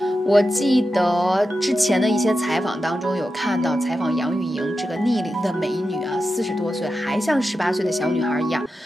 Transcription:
Already playing: F#4 F#5 G#5
0.35 G#3
0.56 B4
0.94 G#3 B5
1.50 F#4
1.71 D#5
1.89 B3
2.09 G#5
2.28 C#6
2.47 G#4
2.85 G#5
3.04 G#4 B5
3.43 B3
3.62 C#5
4.00 B3 C#6
4.58 G#4
4.78 F#5
4.96 G#3
5.16 F#5
5.34 B5
5.54 F#4
5.92 F#5
6.11 F#4 G#5
6.49 G#3
6.69 B4
7.07 G#3 B5
7.64 F#4
7.84 D#5
8.03 B3
8.23 G#5
8.41 C#6
8.61 G#4

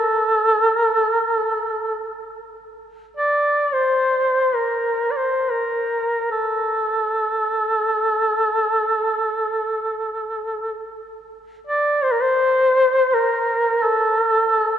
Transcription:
Already playing: A4
0.71 A#4
0.88 A4
1.16 A#4
1.33 A4
3.17 D5
3.73 C5
4.55 A#4
5.11 D5
5.17 C5
5.51 A#4
6.31 A4
11.67 D5
12.03 C5
12.12 A#4
12.21 C5
13.14 A#4
13.85 A4

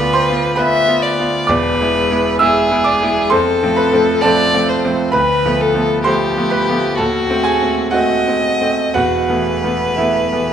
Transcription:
Already playing: D2 B4 D5 D6
0.00 B3 F4
0.13 C5 C6
0.29 B3 F4
0.56 B3 F4 B4 E5 B5
0.88 B3 F4
1.03 D5
1.19 B3 F4
1.47 E1 E2 B4 D5 D6
1.80 G#3 B3 E4
2.10 G#3 B3 E4
2.39 G#3 B3 E4 G#4 E5 E6
2.70 G#3 B3 E4
2.84 D5 D6
3.03 G#3 B3 E4
3.30 F2 A4 C5 C6
3.63 F3 A3 C4
3.76 B4 B5
3.93 F3 A3 C4
4.22 F3 A3 C4 A4 D5 A5
4.54 F3 A3 C4
4.69 C5
4.85 F3 A3 C4
5.12 D2 B4 B5
5.45 F3 A3 B3
5.61 A4
5.74 F3 A3 B3
6.04 F3 A3 B3 G4 C5 C6
6.37 F3 A3 B3
6.50 B4 B5
6.69 F3 A3 B3
6.95 D#2 F#4 A4 A5
7.30 A3 C4
7.44 G#4 G#5
7.61 A3 C4
7.91 A3 C4 F#4 D#5 F#5
8.27 A3 C4
8.61 A3 C4
8.94 E1 E2 F#4 B4 F#5
9.29 E3 A3 B3
9.64 E3 A3 B3
9.96 E3 A3 B3 E4 E5
10.32 E3 A3 B3

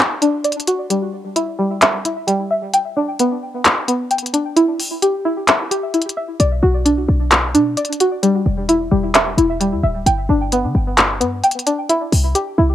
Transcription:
Already playing: D4 F#4 D5
0.22 D4, closed hi-hat
0.44 D5, closed hi-hat
0.52 closed hi-hat
0.60 closed hi-hat
0.67 F#4, closed hi-hat
0.90 G3, closed hi-hat
1.36 E4, closed hi-hat
1.59 G3
1.82 E5, clap, closed hi-hat
2.05 E4, closed hi-hat
2.27 G3, closed hi-hat
2.51 E5
2.73 G5, closed hi-hat
2.97 D4
3.19 B3, closed hi-hat
3.65 clap, closed hi-hat
3.88 B3, closed hi-hat
4.11 G5, closed hi-hat
4.18 closed hi-hat
4.26 closed hi-hat
4.34 D4, closed hi-hat
4.56 E4, closed hi-hat
4.80 open hi-hat
5.02 G4, closed hi-hat
5.25 E4
5.48 E5, clap, closed hi-hat
5.71 G4, closed hi-hat
5.94 E4, closed hi-hat
6.02 closed hi-hat
6.09 closed hi-hat
6.17 E5
6.40 B1 D5, closed hi-hat
6.63 B1 F#4
6.85 D4, closed hi-hat
6.98 C2
7.09 B1
7.31 clap, closed hi-hat
7.54 B2 D4, closed hi-hat
7.77 D5, closed hi-hat
7.85 closed hi-hat
7.93 closed hi-hat
8.00 F#4, closed hi-hat
8.23 G3, closed hi-hat
8.46 E1
8.69 E4, closed hi-hat
8.91 E1 G3
9.14 E5, clap, closed hi-hat
9.38 E1 E4, closed hi-hat
9.60 G3, closed hi-hat
9.73 E2
9.83 D1 E5
10.06 G1 G5, closed hi-hat
10.29 G1 D4
10.52 B3, closed hi-hat
10.64 D3
10.75 G1
10.98 clap, closed hi-hat
11.21 G2 B3, closed hi-hat
11.44 G5, closed hi-hat
11.51 closed hi-hat
11.59 closed hi-hat
11.66 D4, closed hi-hat
11.89 E4, closed hi-hat
12.12 C2, open hi-hat
12.35 G4, closed hi-hat
12.58 C2 E4

